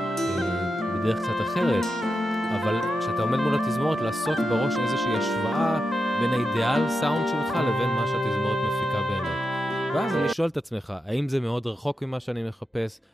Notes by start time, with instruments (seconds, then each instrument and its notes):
Already playing: steel-string acoustic guitar C3 G3 C4 D4
0.00 bagpipes E5
0.17 steel-string acoustic guitar E4
0.37 steel-string acoustic guitar F3, bagpipes G5
0.42 bagpipes F5
0.78 steel-string acoustic guitar A3, bagpipes D5
1.24 bagpipes C5
1.48 bagpipes D5
1.56 bagpipes C5
1.60 steel-string acoustic guitar A#3, bagpipes A#4
1.72 bagpipes C5
1.82 steel-string acoustic guitar C4, bagpipes A#4
2.02 steel-string acoustic guitar A3 C4 F4, bagpipes A4
2.44 steel-string acoustic guitar F4
2.63 bagpipes C5
2.81 steel-string acoustic guitar F3, bagpipes D5
3.22 steel-string acoustic guitar A3
3.39 bagpipes C5
3.59 bagpipes D5
3.99 steel-string acoustic guitar D4
4.26 bagpipes G5 A5
4.37 steel-string acoustic guitar A3 D4 F4, bagpipes F5
4.76 steel-string acoustic guitar F4, bagpipes C5
5.14 steel-string acoustic guitar G3, bagpipes A#4
5.52 steel-string acoustic guitar A#3, bagpipes D5
5.92 bagpipes C5
6.33 steel-string acoustic guitar D4, bagpipes D5
6.46 bagpipes C5
6.57 bagpipes A#4
6.64 bagpipes C5
6.74 steel-string acoustic guitar A#3 D4 G4, bagpipes A#4
7.16 steel-string acoustic guitar G4
7.50 bagpipes C5 D5
7.56 steel-string acoustic guitar C3
7.98 steel-string acoustic guitar G3
8.83 steel-string acoustic guitar C4
9.19 bagpipes E4 D5
9.25 steel-string acoustic guitar G3 C4 G4
9.70 steel-string acoustic guitar G4
9.90 bagpipes F4
10.00 bagpipes A4 C5
10.11 steel-string acoustic guitar G2 D4, fiddle A#3, bagpipes G4